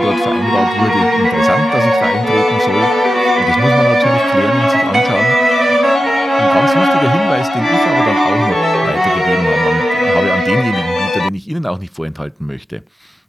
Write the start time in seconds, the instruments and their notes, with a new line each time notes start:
Already playing: viola B3, cello F4
0.00 violin F5 C#6
0.10 violin G#5 B5
0.21 violin F5 C#6
0.32 violin G#5 B5
0.44 viola A#3, cello F#4, violin A#5 C#6
0.56 violin F#5 A#5
0.67 violin A#5 C#6
0.79 violin F#5 A#5
0.89 cello A#4, violin A#5 C#6
1.01 violin F#5 A#5
1.12 violin A#5 C#6
1.24 cello B4, violin F#5 A#5
1.34 cello C#5, violin A#5 C#6
1.46 violin F#5 A#5
1.57 violin A#5 C#6
1.69 cello D5, violin F#5 A#5
1.80 cello C#5, violin A#5 C#6
1.92 violin F#5 A#5
2.02 cello B4, violin A#5 C#6
2.14 violin F#5 A#5
2.25 viola B3, cello A4, violin D5 B5
2.37 violin F#5 D6
2.48 violin D5 B5
2.59 cello B4, violin F#5 D6
2.70 cello A4, violin D5 B5
2.82 violin F#5 D6
2.92 violin D5 B5
3.04 cello G4, violin F#5 D6
3.14 cello F#4, violin D5 B5
3.26 violin F#5 D6
3.36 cello B4, violin D5 B5
3.47 violin F#5 D6
3.59 cello D5, violin D5 B5
3.71 violin F#5 D6
3.81 violin D5 B5
3.93 violin F#5 D6
4.04 viola C#4, violin C#5 A#5, cello C#5
4.16 violin E5 C#6
4.27 violin C#5 A#5
4.39 violin E5 C#6
4.49 violin C#5 A#5
4.61 violin E5 C#6
4.72 violin C#5 A#5, cello E5
4.82 violin E5 C#6
4.94 viola B3, violin B4 B5, cello F#5
5.05 violin D5 D6
5.16 violin B4 B5, cello E5
5.28 violin D5 D6
5.39 violin B4 B5
5.51 violin D5 D6
5.61 violin B4 B5, cello D5
5.73 violin D5 D6
5.83 viola C#4, cello C#5, violin E5 A#5
5.95 violin F#5 C#6
6.05 cello A#4, violin E5 A#5
6.16 violin F#5 C#6
6.27 cello C#5, violin E5 A#5
6.39 violin F#5 C#6
6.50 violin E5 A#5
6.60 violin F#5 C#6
6.71 violin E5 A#5
6.83 violin F#5 C#6
6.94 violin E5 A#5
7.06 violin F#5 C#6
7.17 violin E5 A#5
7.29 violin F#5 C#6
7.40 violin E5 A#5
7.51 violin F#5 C#6
7.61 viola D4, cello E4, violin D5 B5
7.73 violin F#5 D6
7.84 violin D5 B5
7.95 violin F#5 D6
8.06 cello F#4, violin D5 B5
8.17 violin F#5 D6
8.29 violin D5 B5
8.40 cello G4, violin F#5 D6
8.51 viola E3, cello A4, violin C#5 C#6
8.63 violin E5 E6
8.74 cello G4, violin C#5 C#6
8.85 violin E5 E6
8.96 viola F#3, cello F#4, violin F#5 A#5
9.07 violin E5 C#6
9.19 cello A#4, violin F#5 A#5
9.31 violin E5 C#6
9.43 viola B3, cello A#4, violin B4 F#5
9.55 violin D5 B5
9.67 violin B4 F#5
9.78 violin D5 B5
9.90 cello B4, violin B4 E5
10.03 violin D5
10.15 violin B4
10.26 violin D5
10.37 violin B4 F#5
10.50 violin D5
10.61 violin B4
10.73 violin D5 G5
10.85 violin B4 A5
10.96 violin D5
11.07 violin B4
11.19 violin D5 B5